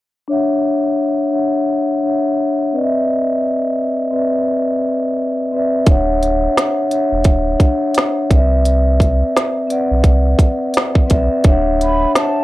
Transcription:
0.28 D4 C#5 E5
0.32 F#5
1.31 D4 C#5 E5
1.35 F#5
2.02 D4 C#5 E5
2.07 F#5
2.73 C4 B4 D5 D#5
2.83 E5
4.11 C4 B4 D5
4.15 E5
5.52 C4 B4 D5
5.57 E5
5.86 D1 D4 C#5 E5, kick, closed hi-hat
5.91 F#5
6.23 closed hi-hat
6.57 snare, closed hi-hat
6.89 D4 C#5 E5, closed hi-hat
6.93 F#5
7.12 E1
7.24 D1, kick, closed hi-hat
7.58 D4 C#5 E5, kick, closed hi-hat
7.62 F#5
7.94 snare, closed hi-hat
8.30 C2 C4 B4 D5, kick, closed hi-hat
8.35 E5
8.65 closed hi-hat
9.00 kick, closed hi-hat
9.37 snare, closed hi-hat
9.67 C4 B4 D5, closed hi-hat
9.72 F#5
9.91 B1
10.04 C2, kick, closed hi-hat
10.39 kick, closed hi-hat
10.74 snare, closed hi-hat
10.95 kick
11.06 C4 B4 D5, closed hi-hat
11.11 B1 E5, kick
11.44 D1 D4 C#5 E5, kick, closed hi-hat
11.49 F#5
11.81 B5, closed hi-hat
12.15 A5, snare, closed hi-hat

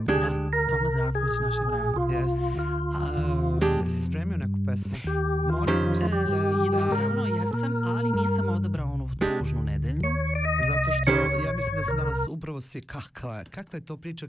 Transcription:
0.06 D2 G#3 D4 G4 G#4
0.53 A#4
0.69 C2
1.15 G#4
1.31 A#1
1.94 C2 F4
2.56 D2 F4
3.17 D#2
3.62 G#3 D4 G4
3.80 F2
4.43 G2
4.85 G2
5.04 D#2 G4
5.50 F4
5.66 F2 D#3 C#4 G4 C5
6.12 G4
6.28 G2
6.91 G#2 A#4
7.51 A#2 A4 A#4
8.14 G2
8.77 C2
9.19 C2 G#3 D4 G4
9.40 D2
10.00 D#2 C#5
10.35 D5
10.45 D#5
10.63 C2
11.07 D#3 C#4 G4 C5 C#5
11.25 C#2
11.47 A#1
11.67 G1
11.88 C2 A#4

